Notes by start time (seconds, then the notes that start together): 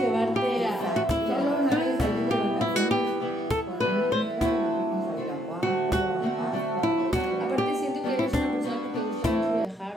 Already playing: A2 E3 A3 C4 E4 F#4
0.33 A3 C4 E4 G4
0.79 E3 A3 C4 E4
0.96 F#4
1.09 E4, cajon bass
1.39 E3 A3 C4 E4
1.69 E3 A3 C4 E4
2.00 E2 B2 E3 G3 B3 E4, cajon bass
2.31 G4
2.61 E4
2.74 E3 G3 B3 E4 F#4
2.91 G4
3.20 E3 G3 B3 E4
3.50 A4, cajon bass
3.80 E3 G3 B3 E4 B4
4.11 E3 G3 E4 C5
4.41 D3 A3 C4 E4 F#4, cajon bass
5.17 A3 C4 F#4
5.62 D3 A3 C4 F#4
5.92 F#4, cajon bass
6.22 D3 A3 C4 F#4
6.52 D3 A3 C4 F#4
6.83 E4
6.98 A3 C4 F#4
7.13 G3 B3 D4 F#4, cajon bass
7.58 B3 D4 G4
8.03 G3 B3 D4 F#4
8.19 E4
8.33 D4, cajon bass
8.63 G3 B3 D4 F#4
8.94 G3 B3 D4 F#4
9.24 A2 E3 A3 C4 E4, cajon bass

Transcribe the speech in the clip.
llevarte a... Exacto. Solo una vez salí de vacaciones con una amiga y fuimos a Irapuato, a Ujú. Pátzcuaro. Aparte siento que eres una persona que te gusta mucho viajar,